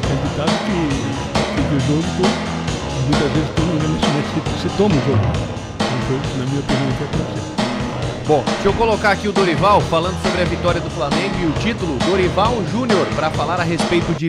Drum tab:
HH |x-x-x-x-x-x-x-x-|x-x-x-x-x-x-x-x-|x-x-x-x-x-x-----|x-x-x-x-x-x-x-x-|
TB |----x-------x---|----x-------x---|----x-----------|----x-------x---|
SD |----o-------o---|----o-------o---|----o-------o---|----o-------o---|
T2 |----------------|----------------|--------------o-|----------------|
FT |----------------|----------------|---------------o|----------------|
BD |o-------o---o-o-|--------o---o-o-|o-------o---o---|o-----o-o-----o-|

HH |x-x-x-x-x-x-x-x-|x-x-x-x-x-x-x-x-|x-x-x-x-x-x-x-x-|x-x-x-x-x-x-x-x-|
TB |----x-------x---|----x-------x---|----x-------x---|----x-------x---|
SD |----o-------o---|----o-------o---|----o-------o---|----o-------o---|
T2 |----------------|----------------|----------------|----------------|
FT |----------------|----------------|----------------|----------------|
BD |o-----o-o-----o-|------o-o-----o-|o-----o-o-----o-|o-----o-o-----o-|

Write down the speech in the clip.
aquele ditado que, que, que, o jogo tu muitas vezes tu não ganha, mas, mas se, se toma o jogo, né? Então foi, na minha opinião, o que aconteceu. Bom, deixa eu colocar aqui o Dorival falando sobre a vitória do Flamengo e o título Dorival Júnior para falar a respeito de